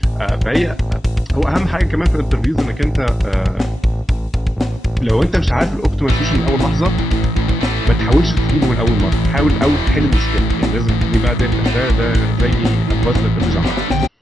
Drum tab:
HH |o---o---o---o---|o---o---o---o---|o---o---o---o---|o---o---o---o---|
SD |----o-------o---|----o-------o---|----o-------o---|----o-------o---|
BD |o-oo--oooooo--o-|o-oo--oooooo--o-|o-oo--oooooo--o-|o-oo--oooooo--o-|

HH |o---o---o---o---|o---o---o---o---|o---o-----------|
SD |----o-------o---|----o-------o---|----o---o-o-oooo|
BD |o-oo--oooooo--o-|o-oo--oooooo--o-|o-oo--ooo-------|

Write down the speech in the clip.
آه، فهي هو أهم حاجة كمان في ال interviews إنك أنت آه، لو أنت مش عارف ال optimal solution من أول لحظة ما تحاولش تجيبه من أول مرة. حاول الأول تحل المشكلة. يعني لازم دي بقى ده ده, ده زي إيه advice لل interviews عامة.